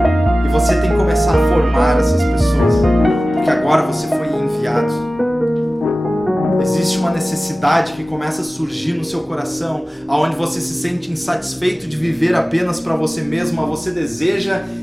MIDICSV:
0, 0, Header, 1, 5, 480
1, 0, Start_track
1, 0, Key_signature, -6, "minor"
1, 0, Tempo, 428571
1, 1494, Time_signature, 4, 2, 24, 8
1, 14445, End_track
2, 0, Start_track
2, 0, Title_t, "Soft synth lead"
2, 0, Program_c, 0, 80
2, 0, Note_on_c, 0, 77, 109
2, 1449, Note_off_c, 0, 77, 0
2, 1495, Note_on_c, 0, 75, 115
2, 2409, Note_off_c, 0, 75, 0
2, 2455, Note_on_c, 0, 77, 82
2, 2682, Note_off_c, 0, 77, 0
2, 2694, Note_on_c, 0, 74, 83
2, 3145, Note_off_c, 0, 74, 0
2, 3175, Note_on_c, 0, 75, 86
2, 3403, Note_off_c, 0, 75, 0
2, 14445, End_track
3, 0, Start_track
3, 0, Title_t, "Grand piano"
3, 0, Program_c, 1, 0
3, 53, Note_on_c, 1, 75, 94
3, 62, Note_on_c, 1, 63, 68
3, 263, Note_off_c, 1, 75, 0
3, 268, Note_off_c, 1, 63, 0
3, 292, Note_on_c, 1, 77, 76
3, 301, Note_on_c, 1, 65, 63
3, 744, Note_off_c, 1, 77, 0
3, 749, Note_off_c, 1, 65, 0
3, 772, Note_on_c, 1, 75, 93
3, 781, Note_on_c, 1, 63, 63
3, 983, Note_off_c, 1, 75, 0
3, 988, Note_off_c, 1, 63, 0
3, 1013, Note_on_c, 1, 68, 81
3, 1022, Note_on_c, 1, 56, 63
3, 1465, Note_off_c, 1, 68, 0
3, 1469, Note_off_c, 1, 56, 0
3, 1495, Note_on_c, 1, 70, 108
3, 1503, Note_on_c, 1, 58, 84
3, 1946, Note_off_c, 1, 70, 0
3, 1950, Note_off_c, 1, 58, 0
3, 1974, Note_on_c, 1, 71, 94
3, 1983, Note_on_c, 1, 59, 67
3, 2184, Note_off_c, 1, 71, 0
3, 2189, Note_off_c, 1, 59, 0
3, 2214, Note_on_c, 1, 70, 78
3, 2224, Note_on_c, 1, 58, 55
3, 2891, Note_off_c, 1, 70, 0
3, 2896, Note_off_c, 1, 58, 0
3, 2934, Note_on_c, 1, 68, 74
3, 2943, Note_on_c, 1, 56, 68
3, 3144, Note_off_c, 1, 68, 0
3, 3149, Note_off_c, 1, 56, 0
3, 3173, Note_on_c, 1, 65, 85
3, 3183, Note_on_c, 1, 53, 68
3, 3384, Note_off_c, 1, 65, 0
3, 3389, Note_off_c, 1, 53, 0
3, 3413, Note_on_c, 1, 78, 100
3, 3422, Note_on_c, 1, 66, 81
3, 3752, Note_off_c, 1, 78, 0
3, 3757, Note_off_c, 1, 66, 0
3, 3772, Note_on_c, 1, 77, 81
3, 3781, Note_on_c, 1, 65, 63
3, 3878, Note_off_c, 1, 77, 0
3, 3883, Note_off_c, 1, 65, 0
3, 3893, Note_on_c, 1, 75, 89
3, 3902, Note_on_c, 1, 63, 67
3, 4103, Note_off_c, 1, 75, 0
3, 4108, Note_off_c, 1, 63, 0
3, 4133, Note_on_c, 1, 77, 79
3, 4142, Note_on_c, 1, 65, 61
3, 4585, Note_off_c, 1, 77, 0
3, 4589, Note_off_c, 1, 65, 0
3, 4612, Note_on_c, 1, 75, 82
3, 4621, Note_on_c, 1, 63, 64
3, 4823, Note_off_c, 1, 75, 0
3, 4828, Note_off_c, 1, 63, 0
3, 4853, Note_on_c, 1, 68, 77
3, 4862, Note_on_c, 1, 56, 61
3, 5305, Note_off_c, 1, 68, 0
3, 5309, Note_off_c, 1, 56, 0
3, 5333, Note_on_c, 1, 70, 103
3, 5342, Note_on_c, 1, 58, 84
3, 5785, Note_off_c, 1, 70, 0
3, 5789, Note_off_c, 1, 58, 0
3, 5813, Note_on_c, 1, 71, 81
3, 5822, Note_on_c, 1, 59, 64
3, 6024, Note_off_c, 1, 71, 0
3, 6029, Note_off_c, 1, 59, 0
3, 6054, Note_on_c, 1, 70, 71
3, 6062, Note_on_c, 1, 58, 59
3, 6731, Note_off_c, 1, 70, 0
3, 6735, Note_off_c, 1, 58, 0
3, 6773, Note_on_c, 1, 68, 80
3, 6783, Note_on_c, 1, 56, 62
3, 6984, Note_off_c, 1, 68, 0
3, 6989, Note_off_c, 1, 56, 0
3, 7015, Note_on_c, 1, 66, 82
3, 7023, Note_on_c, 1, 54, 61
3, 7224, Note_off_c, 1, 66, 0
3, 7229, Note_off_c, 1, 54, 0
3, 7253, Note_on_c, 1, 54, 82
3, 8649, Note_off_c, 1, 54, 0
3, 14445, End_track
4, 0, Start_track
4, 0, Title_t, "Felt piano"
4, 0, Program_c, 2, 0
4, 0, Control_c, 2, 64, 127
4, 0, Note_on_c, 2, 58, 72
4, 0, Note_on_c, 2, 63, 73
4, 0, Note_on_c, 2, 68, 64
4, 0, Note_on_c, 2, 75, 82
4, 2858, Note_off_c, 2, 58, 0
4, 2878, Note_off_c, 2, 63, 0
4, 2899, Note_off_c, 2, 68, 0
4, 2905, Note_on_c, 2, 58, 53
4, 2920, Note_off_c, 2, 75, 0
4, 2926, Note_on_c, 2, 65, 50
4, 2946, Note_on_c, 2, 68, 49
4, 2967, Note_on_c, 2, 75, 63
4, 3351, Note_on_c, 2, 51, 66
4, 3392, Note_on_c, 2, 63, 58
4, 3400, Note_off_c, 2, 58, 0
4, 3410, Note_off_c, 2, 65, 0
4, 3420, Note_off_c, 2, 68, 0
4, 3427, Control_c, 2, 64, 0
4, 3430, Note_off_c, 2, 75, 0
4, 3434, Note_on_c, 2, 54, 60
4, 3475, Note_on_c, 2, 70, 77
4, 3625, Control_c, 2, 64, 127
4, 6457, Note_off_c, 2, 51, 0
4, 6478, Note_off_c, 2, 63, 0
4, 6499, Note_off_c, 2, 54, 0
4, 6505, Note_on_c, 2, 51, 46
4, 6519, Note_off_c, 2, 70, 0
4, 6526, Note_on_c, 2, 63, 46
4, 6546, Note_on_c, 2, 66, 45
4, 6567, Note_on_c, 2, 68, 55
4, 7114, Note_off_c, 2, 51, 0
4, 7131, Note_on_c, 2, 51, 82
4, 7197, Note_off_c, 2, 63, 0
4, 7213, Note_on_c, 2, 63, 74
4, 7260, Note_off_c, 2, 66, 0
4, 7268, Control_c, 2, 64, 0
4, 7270, Note_off_c, 2, 68, 0
4, 7296, Note_on_c, 2, 66, 72
4, 7379, Note_on_c, 2, 70, 86
4, 7488, Control_c, 2, 64, 127
4, 12322, Note_off_c, 2, 51, 0
4, 12405, Note_off_c, 2, 63, 0
4, 12487, Note_off_c, 2, 66, 0
4, 12570, Note_off_c, 2, 70, 0
4, 13907, Control_c, 2, 64, 0
4, 14445, End_track
5, 0, Start_track
5, 0, Title_t, "808-style bass"
5, 0, Program_c, 3, 38
5, 54, Note_on_c, 3, 41, 101
5, 282, Note_off_c, 3, 41, 0
5, 293, Note_on_c, 3, 34, 103
5, 1449, Note_off_c, 3, 34, 0
5, 1493, Note_on_c, 3, 34, 108
5, 2334, Note_on_c, 3, 41, 102
5, 2351, Note_off_c, 3, 34, 0
5, 2514, Note_on_c, 3, 34, 100
5, 2531, Note_off_c, 3, 41, 0
5, 2685, Note_off_c, 3, 34, 0
5, 2694, Note_on_c, 3, 34, 107
5, 2934, Note_on_c, 3, 46, 97
5, 2951, Note_off_c, 3, 34, 0
5, 3054, Note_on_c, 3, 34, 98
5, 3071, Note_off_c, 3, 46, 0
5, 3168, Note_off_c, 3, 34, 0
5, 3174, Note_on_c, 3, 34, 104
5, 3405, Note_off_c, 3, 34, 0
5, 14445, End_track
0, 0, End_of_file